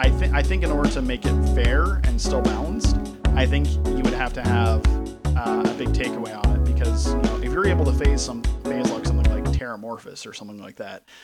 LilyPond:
<<
  \new Staff \with { instrumentName = "Soft synth lead" } { \time 4/4 \key b \dorian \tempo 4 = 75 r1 | r8. fis'16 fis'16 r2 r8. | r8 e'16 e'16 fis'16 fis'16 r2 r8 | }
  \new Staff \with { instrumentName = "Synth keys" } { \time 4/4 \key b \dorian <gis cis' d' fis'>8. <gis cis' d' fis'>16 r8 <gis cis' d' fis'>8 <gis cis' d' fis'>16 r8 <gis cis' d' fis'>8. <gis cis' d' fis'>16 r16 | <a cis' e' fis'>8. <a cis' e' fis'>16 r8 <a cis' e' fis'>8 <a cis' e' fis'>16 r8 <a cis' e' fis'>8. <a cis' e' fis'>16 r16 | <b cis' e' gis'>8. <b cis' e' gis'>16 r8 <b cis' e' gis'>8 <b cis' e' gis'>16 r8 <b cis' e' gis'>8. <b cis' e' gis'>16 r16 | }
  \new Staff \with { instrumentName = "FM bass" } { \clef bass \time 4/4 \key b \dorian b,,8. fis,,8 r16 d,16 b,,8. fis,,16 b,,8 r16 fis,,16 r16 | d,8. d,,8 r16 fis,16 d,16 r8 d,16 r8 a,,16 r8 | cis,8. gis,,8 r16 e,16 cis,16 r4 r16 cis,16 r16 cis,16 | }
  \new DrumStaff \with { instrumentName = "Drums" } \drummode { \time 4/4 <hh bd>16 hh16 hh16 hh16 <hh sn>16 hh16 hh16 hh16 <hh bd>16 hh16 <hh bd>16 hh16 <hh sn>16 hh16 <hh bd>16 hh16 | <hh bd>16 hh16 hh16 hh16 <hh sn>16 hh16 hh16 hh16 <hh bd>16 hh16 hh16 hh16 <hh sn>16 hh16 hh16 hh16 | <hh bd>16 hh16 hh16 hh16 <hh sn>16 hh16 hh16 hh16 <hh bd>16 hh16 <hh bd>16 hh16 <hh sn>16 hh16 <hh bd>16 hh16 | }
>>